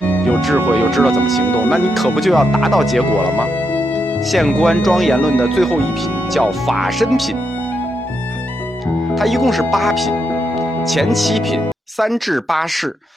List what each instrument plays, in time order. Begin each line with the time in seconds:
Already playing: grand piano B1 F#3 D#4 F#4 B4 D#5, cello F#3, violin D#5
0.03 grand piano F#2
0.27 grand piano D#2, cello C#4, violin F#5
0.51 grand piano F#3
0.74 grand piano B4
0.97 cello B3, grand piano F#4
1.19 grand piano F#5
1.41 grand piano B4
1.63 cello A3, grand piano F#4
1.87 grand piano F#3
2.10 grand piano D#3
2.32 grand piano C#2, cello G#3, violin E5
2.55 grand piano G#3
2.77 grand piano B4
2.99 cello E3, grand piano G#4
3.24 grand piano E5
3.46 grand piano B4
3.69 grand piano E4
3.93 grand piano G#3
4.15 grand piano G#2
4.37 grand piano B1, cello G#3, violin D#5
4.60 grand piano G#3
4.82 grand piano B4
5.06 cello B3, grand piano G#4
5.29 grand piano D#5
5.54 grand piano B4
5.78 grand piano A1, cello C#4, violin F#5
6.03 grand piano F#3
6.29 grand piano F#4 C#5
6.54 grand piano B1, cello C#4, violin G#5
6.81 grand piano B3
7.06 grand piano E5
7.32 cello B3, grand piano B4, violin F#5
7.58 grand piano G#5
7.72 violin G#5
7.84 grand piano E5
8.09 grand piano B1, violin A5
8.35 grand piano B3
8.48 violin B5
8.59 grand piano F#4 D#5
8.84 grand piano E2, cello E3, violin G#4
9.09 grand piano B3 G#4 E5
9.33 grand piano B3 G#4 E5
9.58 grand piano B3 G#4 E5
9.83 grand piano B3 G#4 E5
10.06 grand piano B3 G#4 E5
10.30 grand piano B3 G#4 E5
10.54 grand piano B3 G#4 E5
10.78 grand piano B3 G#4 E5
11.00 grand piano G#2, violin B4
11.25 grand piano B3 G#4 E5
11.48 grand piano B3 G#4 E5